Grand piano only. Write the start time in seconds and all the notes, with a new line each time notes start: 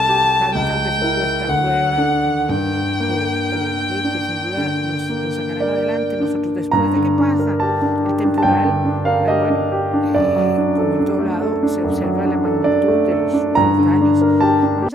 Already playing: C2 G3 A4
0.09 G4
0.55 C#2
1.02 E4 A#4
1.49 D2
1.98 D4 A4
2.49 G2
3.00 A#3
3.52 A#4
4.04 D4
4.57 D3
5.09 A#3
5.60 A#4 D5
6.20 D4
6.71 G2 A#5
6.96 D3
7.18 D4
7.39 A#4
7.60 G4 A5
7.82 D4
8.05 G4
8.25 D4
8.38 A5
8.43 G2 G5
8.65 D3
8.85 D4
9.05 A#4 F5
9.28 G4 D#5
9.50 D4
9.72 G4
9.93 D4
10.14 F#2 D5
10.36 F#3
10.58 D4
10.78 A4
10.99 D4
11.19 A3
11.41 A4
11.63 D4
11.84 F#2
12.04 F#3
12.25 D4
12.45 A4
12.64 D4 D5
12.88 A3
13.12 A4
13.33 D4
13.55 G2 A#5
13.78 D3
14.01 D4
14.22 A#4
14.40 G4 A5
14.63 D4
14.82 G4